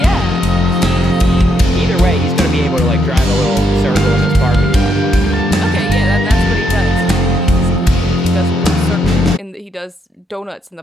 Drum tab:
CC |----------------|x---------------|----------------|
RD |x-x-x-x-x-x-x-x-|--x-x-x-x-x-x-x-|x-x-x-x-x-x-x---|
SD |----oo------o---|----oo------o---|----o-------o-oo|
BD |o-----ooo-o-----|o-----ooo-o-----|o-----o-o-------|